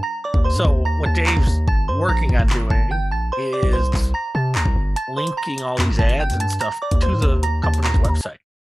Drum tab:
HH |----------------|----------------|----------------|x--x--x----x-xxx|
CP |------------x---|--------x-------|------x-----x---|--------x-------|
BD |---o--o------o--|o-----oo--o-----|---o--o------o--|----------o-----|

HH |x--x--x-x--x--x-|
CP |------------x---|
BD |---o--o------o--|